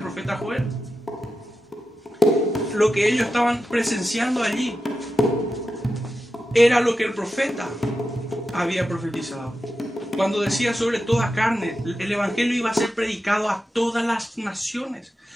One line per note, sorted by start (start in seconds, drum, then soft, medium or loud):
0.25 kendang low medium
0.41 kendang slap soft
0.58 kendang low medium
1.08 kendang slap soft
1.23 kendang low medium
1.72 kendang slap soft
2.06 kendang slap soft
2.22 kendang high medium
2.55 kendang high medium
2.55 kendang low medium
2.87 kendang low medium
3.06 kendang slap soft
3.21 kendang low medium
3.54 kendang low medium
3.71 kendang slap soft
3.87 kendang high medium
4.36 kendang slap soft
4.53 kendang high medium
4.68 kendang slap soft
4.85 kendang high medium
5.19 kendang high medium
5.19 kendang low medium
5.52 kendang low medium
5.68 kendang slap soft
5.84 kendang low medium
6.34 kendang slap soft
6.51 kendang low medium
7.00 kendang slap soft
7.33 kendang slap soft
7.49 kendang high medium
7.66 kendang slap soft
7.83 kendang high medium
7.83 kendang low medium
7.99 kendang slap soft
8.16 kendang low soft
8.32 kendang slap soft
8.49 kendang low medium
8.65 kendang slap soft
8.82 kendang low medium
9.14 kendang high medium
9.31 kendang slap soft
9.47 kendang low soft
9.64 kendang slap soft
9.80 kendang high medium
9.96 kendang slap soft
10.13 kendang high medium
10.46 kendang high medium
10.46 kendang low medium
10.79 kendang low medium
10.96 kendang slap soft
11.12 kendang low medium
11.62 kendang slap soft
11.79 kendang low medium
12.28 kendang slap soft
12.61 kendang slap soft
12.77 kendang high medium